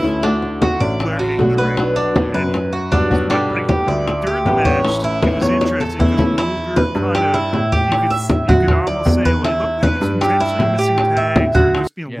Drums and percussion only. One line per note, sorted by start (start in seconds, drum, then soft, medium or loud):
0.04 high bongo soft
0.23 high bongo medium
0.23 high conga soft
0.42 high bongo soft
0.42 high conga soft
0.61 high bongo medium
0.61 high conga medium
0.81 high bongo soft
0.81 high conga soft
1.00 high bongo medium
1.00 high conga soft
1.20 high conga soft
1.38 high bongo soft
1.38 low bongo medium
1.38 high conga soft
1.58 high bongo soft
1.77 high bongo medium
1.77 high conga soft
1.96 high bongo soft
1.96 high conga soft
2.16 high bongo medium
2.16 high conga medium
2.35 high bongo soft
2.35 high conga soft
2.54 high bongo medium
2.54 high conga soft
2.73 high conga soft
2.92 high bongo soft
2.92 low bongo medium
2.92 high conga medium
3.12 high bongo soft
3.12 high conga medium
3.31 high bongo medium
3.31 high conga soft
3.50 high bongo soft
3.50 high conga soft
3.69 high bongo medium
3.69 high conga medium
3.88 high bongo soft
3.88 high conga soft
4.08 high bongo medium
4.08 high conga soft
4.27 high conga soft
4.46 high bongo soft
4.46 low bongo medium
4.46 high conga soft
4.65 high bongo soft
4.65 high conga medium
4.85 high bongo medium
4.85 high conga soft
5.03 high bongo soft
5.03 high conga soft
5.23 high bongo medium
5.23 high conga medium
5.42 high bongo medium
5.42 high conga soft
5.61 high bongo medium
5.61 high conga soft
5.80 low bongo medium
5.80 high conga soft
6.00 high conga medium
6.19 low bongo loud
6.19 high conga medium
6.38 high bongo medium
6.38 high conga soft
6.57 high bongo soft
6.57 high conga soft
6.76 high bongo medium
6.76 high conga medium
6.96 high bongo soft
6.96 high conga soft
7.15 high bongo medium
7.15 high conga soft
7.34 high bongo soft
7.34 high conga soft
7.53 high bongo soft
7.53 low bongo medium
7.53 high conga soft
7.72 high conga medium
7.91 high bongo medium
7.91 high conga soft
8.11 high bongo soft
8.11 high conga soft
8.30 high bongo medium
8.30 high conga medium
8.49 high bongo soft
8.49 high conga soft
8.49 low conga medium
8.68 high bongo medium
8.68 high conga soft
8.68 low conga medium
8.87 high bongo soft
8.87 high conga soft
9.06 high bongo soft
9.06 low bongo medium
9.06 high conga medium
9.25 high conga medium
9.45 high bongo medium
9.45 high conga soft
9.64 high bongo soft
9.64 high conga soft
9.83 high bongo medium
9.83 high conga medium
10.02 high bongo soft
10.02 high conga soft
10.21 high bongo medium
10.21 high conga soft
10.41 high bongo soft
10.41 high conga soft
10.60 high bongo soft
10.60 low bongo medium
10.60 high conga soft
10.98 high bongo medium
10.98 high conga soft
11.17 high bongo soft
11.17 high conga soft
11.36 high bongo medium
11.36 high conga loud
11.55 high bongo soft
11.55 high conga soft
11.55 low conga medium
11.74 high bongo medium
11.74 high conga soft